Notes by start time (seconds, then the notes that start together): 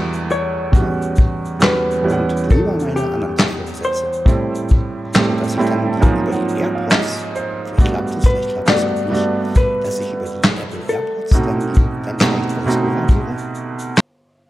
Already playing: E2 G3 A3 B3 D4 E4 F#4
0.13 shaker
0.30 C#5, shaker
0.72 E2 G3 B3 C#4 F#4, kick, closed hi-hat, shaker
1.02 shaker
1.16 kick, shaker
1.45 shaker
1.59 E2 G3 B3 C#4 F#4, snare, clap, closed hi-hat, shaker
1.64 B4
1.91 shaker
2.02 E2 G3 B3 C#4 E4
2.09 F#5, shaker
2.37 shaker
2.50 A4, kick, closed hi-hat, shaker
2.80 shaker
2.96 G4, shaker
3.38 snare, clap, closed hi-hat, shaker
3.66 shaker
3.83 C5, shaker
4.13 shaker
4.25 A2 G3 A3 C4 E4, kick, closed hi-hat, shaker
4.55 shaker
4.68 kick, shaker
5.13 A2 G3 A3 C4, snare, clap, closed hi-hat, shaker
5.17 G4
5.44 shaker
5.57 A2 G3 A3 C4 E4 B5
5.62 shaker
5.86 A5
6.00 G#2 F3 F#3 A#3 B3 D#4 G#5, kick, closed hi-hat, shaker
6.08 C4
6.32 F#5, shaker
6.49 shaker
6.75 F5
6.90 D#5, snare, clap, closed hi-hat, shaker
7.18 shaker
7.35 C5, shaker
7.78 G2 A3 B3 D4 F#4, kick, closed hi-hat, shaker
8.07 shaker
8.21 kick, shaker
8.26 B4
8.66 G2 A3 B3 D4 F#4 D5, snare, clap, closed hi-hat, shaker
8.96 shaker
9.10 G2 A3 B3 D4 F#4
9.14 shaker
9.55 B4, kick, closed hi-hat, shaker
9.85 shaker
10.01 shaker
10.26 shaker
10.43 snare, clap, closed hi-hat, shaker
10.71 shaker
10.88 A4, shaker
11.31 B2 A3 C4 D#4 F#4, kick, closed hi-hat, shaker
11.60 shaker
11.74 kick, shaker
12.19 B2 A3 C4, snare, clap, closed hi-hat, shaker
12.23 D#4 F#4
12.49 shaker
12.66 B2 A3 C4 D#4 F#4, shaker
13.08 kick, closed hi-hat, shaker
13.38 shaker
13.55 shaker
13.79 shaker
13.96 closed hi-hat, shaker